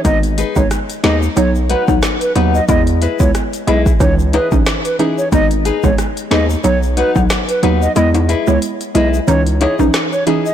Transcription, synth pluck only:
X:1
M:4/4
L:1/16
Q:"Swing 16ths" 1/4=91
K:G#m
V:1 name="Synth pluck"
[G,B,D] z2 [G,B,D]3 [G,B,D]2 [F,B,D] z2 [F,B,D] z2 [F,B,D] z | [G,B,E] z2 [G,B,E]3 [G,B,E]2 [E,CD] z2 [E,CD] z2 [E,CD] z | [G,B,D] z2 [G,B,D]3 [G,B,D]2 [F,B,D] z2 [F,B,D] z2 [F,B,D] z | [G,B,E] z2 [G,B,E]3 [G,B,E]2 [E,CD] z2 [E,CD] z2 [E,CD] z |]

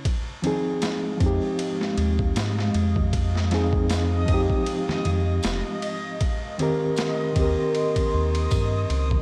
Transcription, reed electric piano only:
X:1
M:4/4
L:1/8
Q:"Swing 16ths" 1/4=78
K:Fdor
V:1 name="Reed electric piano"
z [F,CEA]2 [F,CEG]4- [F,CEG]- | [F,CEG] [F,CEA]2 [F,CEG]4- [F,CEG] | z [E,CGB]2 [E,CGB]4- [E,CGB] |]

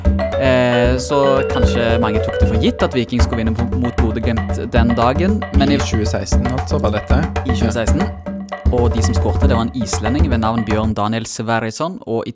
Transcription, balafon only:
X:1
M:12/8
L:1/16
Q:3/8=154
K:A
V:1 name="Balafon"
z2 e2 c4 z2 B4 z2 A2 B2 A3/2 c/2 B2 | A2 c2 B2 A3/2 e/2 c2 B2 A8- A2 z2 | z24 | z24 |
z24 | z24 | z24 |]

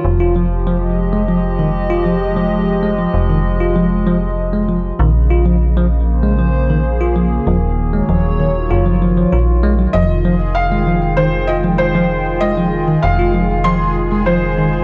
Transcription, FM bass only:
X:1
M:4/4
L:1/8
Q:1/4=97
K:Fm
V:1 name="FM bass" clef=bass
F,,,8- | F,,,2 F,,,6 | B,,,8 | E,,,2 E,,,2 _G,,,2 B,,,2 |
F,,,8- | F,,,2 F,,,6 |]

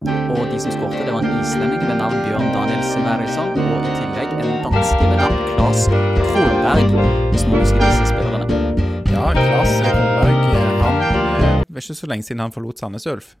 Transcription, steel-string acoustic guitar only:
X:1
M:4/4
L:1/8
Q:"Swing" 1/4=207
K:Gm
V:1 name="Steel-string acoustic guitar"
[D,A,CG] z [D,A,CG] z [D,A,CG] z [D,A,CG] z | [D,B,FG] z [D,B,FG] z [D,B,FG] z [D,B,FG] z | [C,B,EG] z [C,B,EG] z [C,B,EG] z [C,B,EG] z | [D,C^FB] z [D,CFB] z [D,CFB] z [D,CFB] z |
[G,,F,B,D] z [G,,F,B,D] z [G,,F,B,D] z [G,,F,B,D] z | [G,,F,B,D] z [G,,F,B,D] z [G,,F,B,D] z [G,,F,B,D] z | [G,,F,B,D] z [G,,F,B,D] z [G,,F,B,D] z [G,,F,B,D] z | [G,,F,B,D] z [G,,F,B,D] z [G,,F,B,D] z [G,,F,B,D] z |
[C,G,B,E] z [C,G,B,E] z [C,G,B,E] z [C,G,B,E] z | [G,,F,B,D] z [G,,F,B,D] z [G,,F,B,D] z [G,,F,B,D] z |]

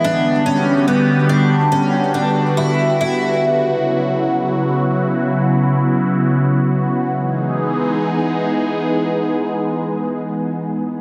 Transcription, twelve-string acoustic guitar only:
X:1
M:4/4
L:1/8
Q:1/4=65
K:F#mix
V:1 name="Twelve-string acoustic guitar"
=D C B, D C D E E | z8 | z8 |]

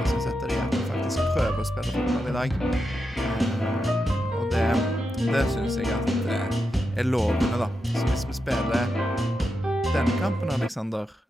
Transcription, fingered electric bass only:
X:1
M:4/4
L:1/8
Q:"Swing" 1/4=90
K:Cmix
V:1 name="Fingered electric bass" clef=bass
C,, C,, G,, F,,, G,,, =B,,, D,, B,,, | C,, C,, G,, B,, G,, E,, G,, B,, | C,, C,, G,, B,, G,, E,, G,, B,, | C,, C,, G,, B,, G,, E,, G,, B,, |]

